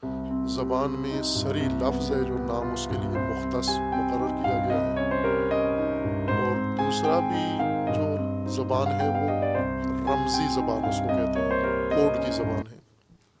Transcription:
\new Staff \with { instrumentName = "Grand piano" } { \time 6/8 \key c \minor \tempo 4. = 77 << { r2. | r2. | c''4 aes''8 g''4 f''8 | ees''8 des''16 c''16 bes'8 ees''4. |
c''4 aes''8 g''4 f''8 | ees''4. r16 f''16 g''16 f''16 ees''16 d''16 | c''4 aes''8 g''4 f''8 | ees''8 des''16 c''16 bes'8 ees''4. | } \\ { c,8 c'8 g'8 c'8 ees'8 g,8 | c,8 b8 g'8 b8 f'8 g,8 | c,8 c'8 g'8 c'8 ees'8 g,8 | c,8 des'8 g'8 des'8 ees'8 g,8 |
aes,8 c'8 aes'8 c'8 ees'8 ees8 | g,8 c'8 <ees' c''>8 g,8 b8 <d' g'>8 | c,8 c'8 g'8 c'8 ees'8 g,8 | c,8 bes8 g'8 bes8 des'8 g,8 | } >> }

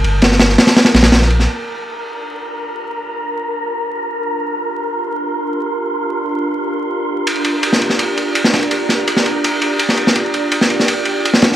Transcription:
<<
  \new Staff \with { instrumentName = "Synth texture" } { \time 4/4 \key g \minor \tempo 4 = 166 <bes' a''>1 | <bes' bes''>1~ | <bes' bes''>1 | c'''1~ |
c'''1 | bes''1~ | bes''1 | g''1 | }
  \new Staff \with { instrumentName = "Analog synth pad" } { \time 4/4 \key g \minor << { r1 | bes'1~ | bes'1~ | bes'1~ |
bes'1 | d''1~ | d''1~ | d''1 | } \\ { r1 | <d' f' g'>1~ | <d' f' g'>1~ | <d' f' g'>1~ |
<d' f' g'>1~ | <d' f' g'>1~ | <d' f' g'>1~ | <d' f' g'>1 | } >> }
  \new Staff \with { instrumentName = "Sub bass" } { \clef bass \time 4/4 \key g \minor g,,4. r4 bes,,4. | r1 | r1 | r1 |
r1 | r1 | r1 | r1 | }
  \new DrumStaff \with { instrumentName = "Drums" } \drummode { \time 4/4 cymr8 <cymr sn>16 sn16 <cymr sn>16 sn16 <cymr sn>16 <cymr sn>16 <cymr sn>16 <cymr sn>16 <cymr sn>16 <cymr sn>16 <cymr sn>16 sn16 cymr16 sn16 | r4 r4 r4 r4 | r4 r4 r4 r4 | r4 r4 r4 r4 |
r4 r4 r4 r4 | cymr16 cymr16 cymr8 cymr16 sn16 cymr16 sn16 cymr8 cymr8 cymr16 sn16 <cymr sn>16 cymr16 | cymr8 <cymr sn>8 cymr16 sn16 cymr8 cymr8 cymr8 cymr16 sn16 cymr16 sn16 | cymr16 cymr16 cymr8 cymr16 sn16 cymr16 sn16 cymr8 cymr8 cymr16 sn16 <cymr sn>16 sn16 | }
>>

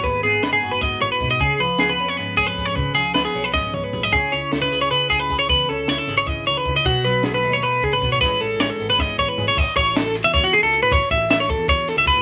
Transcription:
<<
  \new Staff \with { instrumentName = "Clean electric guitar" } { \time 7/8 \key a \lydian \tempo 4 = 154 b'8 gis'8 b'16 gis'8 b'16 dis''8 cis''16 b'8 dis''16 | gis'8 b'8 gis'16 b'8 cis''16 b'8 gis'16 b'8 cis''16 | b'8 gis'8 b'16 gis'8 b'16 dis''8 cis''16 b'8 dis''16 | gis'8 cis''8 a'16 b'8 cis''16 b'8 gis'16 b'8 cis''16 |
b'8 a'8 cis''16 a'8 cis''16 dis''8 cis''16 b'8 dis''16 | fis'8 b'8 gis'16 b'8 cis''16 b'8 gis'16 b'8 cis''16 | b'8 a'8 cis''16 a'8 b'16 dis''8 cis''16 b'8 cis''16 | dis''8 cis''8 a'8 r16 e''16 cis''16 fis'16 gis'16 a'8 b'16 |
cis''8 e''8 e''16 cis''16 a'8 cis''8 a'16 e''16 b'8 | }
  \new Staff \with { instrumentName = "Clean electric guitar" } { \time 7/8 \key a \lydian << { r4 dis'8 fis'2 | r4 b8 cis'4 cis'8 gis'8 | r4 b8 cis'4 cis'8 gis'8 | <cis' e' gis'>4 e'8 gis'4 gis'8 gis'8 |
r4 e'8 gis'2 | r4 a8 dis'2 | <e gis cis' gis'>4 gis8 b16 cis'8. cis'8 gis'8 | r2. r8 |
r2. r8 | } \\ { gis,8 b4. gis,8 a,8 b,8 | cis8 eis4. gis,4. | cis8 eis4. gis,4. | cis8 cis'4. cis4. |
cis8 cis'4. e8 dis8 cis8 | b,8 fis4. dis8 cis8 b,8 | r8 e4. e,4. | r2. r8 |
r2. r8 | } >> }
  \new Staff \with { instrumentName = "Fingered electric bass" } { \clef bass \time 7/8 \key a \lydian dis,8 gis,,8 gis,,16 r16 fis,,4 gis,,16 r16 gis,8 | cis,16 r16 cis,16 r16 cis,8 eis,8 r8. eis,8. | gis,,8 cis,8 cis,16 r16 b,,4 cis,16 r16 b,,8 | cis,16 r16 cis,16 r16 cis,8 cis,8 r8. cis,8. |
e,8 cis,8 cis,16 r16 gis,,4 cis,16 r16 cis,8 | b,,16 r16 b,,16 r16 b,,8 dis,8 r8. gis,,8. | a,,8 a,,8 a,,16 r16 gis,,4 a,,16 r16 gis,,8 | a,,16 r16 a,,4~ a,,16 e,4 cis,8 a,16 |
a,,16 r16 a,,4~ a,,16 e,4 cis,8 a,16 | }
  \new DrumStaff \with { instrumentName = "Drums" } \drummode { \time 7/8 <hh bd>8 <hh sn>8 <hh sn>8 hh8 <hh bd sn>8 hh8 <hh bd>8 | <hh bd>8 hh8 <hh sn>8 hh8 <hh sn>8 <hh bd>8 <hh bd>8 | <hh bd>8 <hh sn>8 <hh sn>8 hh8 <bd sn>8 toml8 tomfh8 | <hh bd>8 hh8 <hh sn>8 hh8 hh8 <hh bd>8 <hh bd>8 |
<hh bd>8 hh8 <hh sn>8 <hh sn>8 <hh bd>8 hh8 <hh bd>8 | <hh bd>8 hh8 <hh sn>8 hh8 hh8 <hh bd>8 <hh bd>8 | <hh bd>8 hh8 <hh sn>8 hh8 <bd sn>8 bd8 tomfh8 | <cymc bd>8 <bd cymr>8 <cymr sn>8 <cymr sn>8 <bd cymr>8 <cymr sn>8 cymr8 |
<bd cymr>8 <bd cymr>8 <cymr sn>8 <bd cymr>8 <bd cymr>8 <cymr sn>8 <bd cymr>8 | }
>>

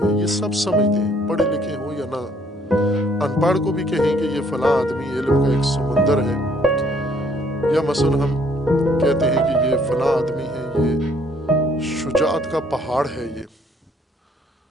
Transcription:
<<
  \new Staff \with { instrumentName = "Upright piano" } { \time 4/4 \key gis \minor \tempo 4 = 91 gis'4 dis''4 cis''2 | b'2 ais'4 ais'4 | gis'4 dis''4 cis''4. ais'8 | gis'4 ais'16 b'16 cis''16 dis''16 e''16 dis''16 cis''16 b'16 ais'4 |
gis'4 dis''4 cis''2 | }
  \new Staff \with { instrumentName = "Upright piano" } { \clef bass \time 4/4 \key gis \minor gis,4 gis2. | gis,4 dis2. | cis,4 gis,2. | cis,4 e2. |
dis,4 dis2. | }
>>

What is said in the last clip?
ہے۔ یہ سب سمجھتے ہیں، پڑھے لکھے ہوں یا نہ۔ ان پڑھ کو بھی کہیں کہ یہ فلاں آدمی علم کا ایک سمندر ہے۔ یا مثلا ہم کہتے ہیں کہ یہ فلاں آدمی ہیں، یہ شجاعت کا پہاڑ ہے یہ۔